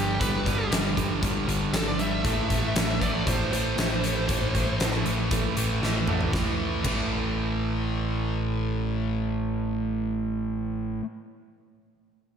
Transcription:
Already playing: picked electric bass G1, distorted electric guitar G2 D3 G3, lead electric guitar G4
0.20 picked electric bass G1, distorted electric guitar G2 D3 G3, lead electric guitar B4, kick, closed hi-hat
0.45 picked electric bass G1, distorted electric guitar G2 D3 G3, kick, closed hi-hat
0.71 picked electric bass G1, distorted electric guitar G2 D3 G3, snare, closed hi-hat
0.96 picked electric bass G1, distorted electric guitar G2 D3 G3, kick, closed hi-hat
1.22 picked electric bass G1, distorted electric guitar G2 D3 G3, kick, closed hi-hat
1.47 picked electric bass G1, distorted electric guitar G2 D3 G3, closed hi-hat
1.73 picked electric bass G#1, distorted electric guitar G2 D3 G3, lead electric guitar A4, snare, closed hi-hat
1.88 lead electric guitar D5
1.98 distorted electric guitar G2 D3 G3, lead electric guitar E5, closed hi-hat
2.24 picked electric bass A1, distorted electric guitar A2 E3 A3, kick, closed hi-hat
2.49 picked electric bass A1, distorted electric guitar A2 E3 A3, kick, closed hi-hat
2.75 picked electric bass A1, distorted electric guitar A2 E3 A3, snare, closed hi-hat
3.00 picked electric bass A1, distorted electric guitar A2 E3 A3, lead electric guitar D5, kick, closed hi-hat
3.26 picked electric bass A1, distorted electric guitar A2 E3 A3, lead electric guitar C5, kick, closed hi-hat
3.51 picked electric bass A1, distorted electric guitar A2 E3 A3, lead electric guitar C5, closed hi-hat
3.77 picked electric bass A1, distorted electric guitar A2 E3 A3, snare, closed hi-hat
4.03 distorted electric guitar A2 E3 A3, closed hi-hat
4.29 picked electric bass A1, distorted electric guitar A2 E3 A3, kick, closed hi-hat
4.55 picked electric bass A1, distorted electric guitar A2 E3 A3, kick, closed hi-hat
4.80 picked electric bass A1, distorted electric guitar A2 E3 A3, snare, closed hi-hat
5.06 picked electric bass A1, distorted electric guitar A2 E3 A3, closed hi-hat
5.31 picked electric bass A1, distorted electric guitar A2 E3 A3, kick, closed hi-hat
5.56 picked electric bass A1, distorted electric guitar A2 E3 A3, closed hi-hat
5.82 picked electric bass A1, distorted electric guitar A2 E3 A3, snare
6.07 distorted electric guitar A2 E3 A3, mid tom
6.21 floor tom
6.32 picked electric bass A1, distorted electric guitar A2 E3 A3, kick, snare
6.83 picked electric bass A1, distorted electric guitar A2 E3, kick, crash
6.87 distorted electric guitar A3

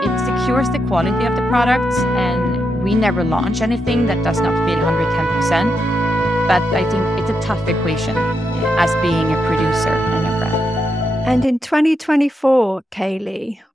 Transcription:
0.04 fingered electric bass B1, steel-string acoustic guitar B2 F#3 A3 D#4 F#4, felt piano B3, flugelhorn F#4
0.53 felt piano B3
1.00 steel-string acoustic guitar F#3 A3 D#4 F#4, felt piano B3, flugelhorn A4
1.49 felt piano B3, flugelhorn B4
1.96 fingered electric bass B1, steel-string acoustic guitar B2 F#3 A3 D#4 F#4, felt piano B3
2.44 felt piano B3
2.91 steel-string acoustic guitar F#3 A3 D#4 F#4, felt piano B3
3.39 steel-string acoustic guitar A3 D#4 F#4, felt piano B3
3.85 fingered electric bass A1, felt piano A3, steel-string acoustic guitar A3 C#4 E4, string section B4 E5 A5 C#6
3.89 steel-string acoustic guitar B4
4.34 steel-string acoustic guitar C#4 E4 B4, flugelhorn A4
4.81 steel-string acoustic guitar A3 C#4 E4 B4, felt piano A4 B4 C#5, flugelhorn B4
5.29 fingered electric bass A1, steel-string acoustic guitar C#4 E4 B4
5.76 steel-string acoustic guitar A3 C#4 E4 B4, flugelhorn B4, string section B5
6.25 fingered electric bass A1
6.72 steel-string acoustic guitar A3 C#4 E4 B4, felt piano A4 B4 C#5, flugelhorn A4
7.20 fingered electric bass G#1
7.66 fingered electric bass A1, steel-string acoustic guitar A2 E3 A3 C4 E4 A4, felt piano A3, string section C4 A5 E6
8.13 steel-string acoustic guitar A3 C4 E4 A4, flugelhorn B4
8.61 steel-string acoustic guitar A3 C4 E4 A4, felt piano A4 C5 E5, flugelhorn C5
9.09 fingered electric bass A1, steel-string acoustic guitar A3 C4 E4 A4, flugelhorn A4
9.57 steel-string acoustic guitar A2 E3 A3 C4 E4 A4, string section F#6
10.06 fingered electric bass A1
10.52 steel-string acoustic guitar A3 C4 E4 A4, felt piano A4 C5 E5 A5
10.76 felt piano F#5
11.01 felt piano E5

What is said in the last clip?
it secures the quality of the product. And we never launch anything that does not feel 110%. But I think it's a tough equation yeah, as being a producer and a brand. And in 2024, Kailey,